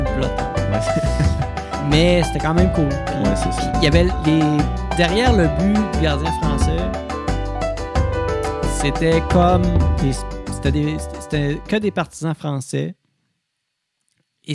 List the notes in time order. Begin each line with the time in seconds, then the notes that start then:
Already playing: G1 D3
0.05 G3 A3 D4 A4 C5 D5 G5, pandeiro, shaker
0.21 D4 A4 B4 D5 G5, pandeiro, shaker
0.38 G3 B3 E4 A4 D5 G5, pandeiro, tamborim, shaker, surdo
0.55 G1 G2 E4 G4 B4 D5 E5, pandeiro, shaker, surdo
0.72 G4 B4 E5, pandeiro, tamborim, shaker
0.87 E5, muted cavaquinho stroke, pandeiro, tamborim, shaker
1.05 B1 G3 B3 E4 G4 B4 E5, pandeiro, shaker, surdo
1.24 G1 G2, pandeiro, shaker, surdo
1.40 G3 B3 E4 G4 B4 E5, pandeiro, tamborim, shaker
1.55 E4 G4 B4 E5, pandeiro, tamborim
1.71 G3 C#4 E4 G4 B4 E5, pandeiro, tamborim, shaker, surdo
1.90 A1 A2 G4 A4 C#5 G5, pandeiro, tamborim, shaker, surdo
2.07 A4 C#5 G5, pandeiro, shaker
2.22 G5, muted cavaquinho stroke, pandeiro, shaker
2.39 A4 C#5 G5, pandeiro, shaker, surdo
2.57 A1 E3 G3 C#4 E4 E5, pandeiro, tamborim, shaker, surdo
2.75 A4 C#5 D5 G5, pandeiro, shaker
2.89 G4 A4 C#5 G5, pandeiro, surdo
3.06 F#3 C4 D4 A4 C#5 G5, pandeiro, tamborim, shaker, surdo
3.24 A1 A2 D4 A4 C5 E5 F#5, pandeiro, shaker, surdo
3.42 A4 C5 F#5, pandeiro, tamborim, shaker
3.57 F#3 C4 D4 F#5, muted cavaquinho stroke, pandeiro, tamborim
3.73 A1 F#3 C4 D4 A4 C5 F#5, pandeiro, shaker, surdo
3.92 A#1 A2, pandeiro, shaker, surdo
4.09 A4 C5 F#5, pandeiro, tamborim, shaker
4.25 F#3 C4 D4 A4 C5 F#5, pandeiro, tamborim, shaker
4.41 A4 C5 F#5, pandeiro, tamborim, shaker, surdo
4.59 B1 B2 G3 D4 F#4 G4 B4 D5, pandeiro, tamborim, shaker, surdo
4.77 G4 B4 D5, pandeiro, shaker
4.91 G5, muted cavaquinho stroke, pandeiro, shaker
5.08 G3 D4 F#4 G4 B4 D5, pandeiro, shaker, surdo
5.26 C2 B2 F#5, pandeiro, tamborim, shaker, surdo
5.43 G3 D4 F#4 G4 B4 D5 E5, pandeiro, shaker
5.58 F#4 G4 B4 D5, pandeiro
5.75 A3 C4 F#4 G4 B4 D5, pandeiro, tamborim, shaker, surdo
5.93 D2 D3 F#4 A4 C5 D5, pandeiro, shaker, surdo
6.11 A4 C5 D5, pandeiro, tamborim, shaker
6.25 A5, muted cavaquinho stroke, pandeiro, tamborim
6.42 A1 A3 C4 F#4 A4 C5 D5, pandeiro, shaker, surdo
6.61 G#1 F#5, pandeiro, shaker, surdo
6.78 A3 C4 F#4 A4 C5 D5 E5, pandeiro, tamborim, shaker
6.94 F#4 A4 C5 D5, pandeiro, tamborim
7.10 D4 E4 A4 B4 C5 D5, pandeiro, tamborim, shaker, surdo
7.28 G1 G3 E4 G4 B4 D5, pandeiro, tamborim, shaker, surdo
7.45 G4 B4 D5, pandeiro, shaker
7.55 F#5
7.61 E5, muted cavaquinho stroke, pandeiro, shaker
7.77 D4 E4 G4 B4 D5, pandeiro, shaker, surdo
7.95 G1 D3 C5, pandeiro, tamborim, shaker, surdo
8.12 D4 E4 G4 B4 D5, pandeiro, shaker
8.28 E4 G4 A4 B4 D5, pandeiro, surdo
8.44 D4 E4 G4 B4 D5, pandeiro, tamborim, shaker, surdo
8.62 G1 G3 D4 E4 G4 B4 D5, pandeiro, shaker, surdo
8.80 G4 B4 D5, pandeiro, tamborim, shaker
8.95 muted cavaquinho stroke, pandeiro, tamborim, shaker
9.11 D2 D4 E4 G4 B4 D5, pandeiro, shaker, surdo
9.30 D2 D3, pandeiro, tamborim, shaker, surdo
9.42 tamborim
9.48 B1 D4 E4 G4 B4 D5, pandeiro, shaker
9.53 surdo
9.62 A1 E4 G4 B4 D5, pandeiro
9.76 D5, surdo
9.80 G1 D4 F#4 G4 B4, pandeiro, shaker, surdo
9.87 surdo
9.98 G1 G3 F#4 G4 B4 D5, pandeiro, shaker, surdo
10.15 G4 B4 D5, pandeiro, shaker
10.31 D4 F#4 B4, muted cavaquinho stroke, pandeiro
10.47 G1 G4 B4 D5, pandeiro, shaker, surdo
10.65 D2 D3, pandeiro, shaker, surdo
10.83 D4 F#4 G4 B4 D5, pandeiro, shaker
10.97 F#4 G4 B4 D5, pandeiro, surdo
11.14 G4 B4 D5, pandeiro, shaker, surdo
11.32 G1 G3 D4 E4 G4 B4 D5, pandeiro, shaker, surdo
11.50 G4 B4 D5, pandeiro, shaker
11.65 D4 E4 B4, muted cavaquinho stroke, pandeiro
11.82 G2 G4 B4 D5, pandeiro, shaker, surdo
12.00 B1, pandeiro, shaker, surdo
12.17 D4 E4 G4 B4 D5, pandeiro, shaker
12.33 E4 G4 B4 D5, pandeiro, shaker
12.49 G1 G4 B4 D5, pandeiro, shaker, surdo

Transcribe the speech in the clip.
de peloton. là. Ouais, Mais c'était quand même cool. Puis, ouais c'est ça. il y avait les. Derrière le but du gardien français, c'était comme des. C'était des- c'était que des partisans français. Et